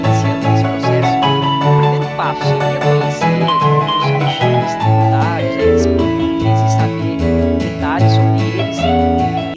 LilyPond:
<<
  \new Staff \with { instrumentName = "Clean electric guitar" } { \time 4/4 \key a \major \tempo 4 = 151 r2 r8 fis''8 b''8 b''8~ | b''8 a''2. r8 | \tuplet 3/2 { r4 c'''8~ c'''8 r8 c'''8 g''8 e''8 g''8 e''8 gis''4 } | a''8 g''8 e''8 c''8 a'8 g'8 e'8 e'8~ |
e'2~ e'8 r4. | r4. e''8 fis''4. e''8 | }
  \new Staff \with { instrumentName = "Honky-tonk piano" } { \time 4/4 \key a \major <cis'' e'' a''>8 <cis'' e'' a''>8 <cis'' e'' gis''>8 <cis'' e'' fis''>8 <cis'' e'' gis''>8 <cis'' e'' a''>8 <cis'' e'' gis''>8 <cis'' e'' a''>8 | <d'' fis'' a''>8 <d'' fis'' a''>8 <d'' fis'' a''>8 <d'' fis'' a''>8 <d'' fis'' a''>8 <d'' fis'' a''>8 <d'' fis'' a''>8 <d'' fis'' a''>8 | <b' e'' gis''>8 <b' e'' gis''>8 <b' e'' gis''>8 <b' e'' gis''>8 <b' e'' gis''>8 <b' e'' fis''>8 <b' e'' gis''>8 <b' e'' b''>8 | r1 |
r1 | r1 | }
  \new Staff \with { instrumentName = "Steel-string acoustic guitar" } { \time 4/4 \key a \major <a, e a cis' e'>8 <a cis' e'>8 <a, e a cis' e'>8 <a cis' e'>8 <e a cis' e'>8 <a cis' e'>8 <a, e a cis' e'>8 <a cis' e'>8 | <d a d' fis'>8 <a d' fis'>8 <d a d' fis'>8 <a d' fis'>8 <d a d' fis'>8 <a d' fis'>8 <d a d' fis'>8 <a d' fis'>8 | <e, b, e gis d' e'>8 <e gis d' e'>8 <e, b, e gis d' e'>8 <e gis d' e'>8 <e gis d' e'>8 <e gis d' e'>8 <e, b, e gis d' e'>8 <e gis d' e'>8 | <a, e a cis' e'>8 <a cis' e'>8 <a, e a cis' e'>8 <a cis' e'>8 <e a cis' e'>8 <a cis' e'>8 <a, e a cis' e'>8 <a cis' e'>8 |
<a, e a cis' e'>8 <a cis' e'>8 <a, e a cis' e'>8 <a cis' e'>8 <e a cis' e'>8 <a cis' e'>8 <a, e a cis' e'>8 <a cis' e'>8 | <a, e a cis' e'>8 <a cis' e'>8 <a, e a cis' e'>8 <a cis' e'>8 <e a cis' e'>8 <a cis' e'>8 <a, e a cis' e'>8 <a cis' e'>8 | }
  \new Staff \with { instrumentName = "Bass clarinet" } { \clef bass \time 4/4 \key a \major a,8 a,8 a,8 a,8 b,8 b,8 cis8 cis8 | d4. d8 cis8 r8 d8 d8 | e8 e8 d8 d8 cis8 cis8 b,8 b,8 | a,4. a,8 e,4. e,8 |
a,4. a,8 e,4. e,8 | a,4. a,8 e,4. r8 | }
>>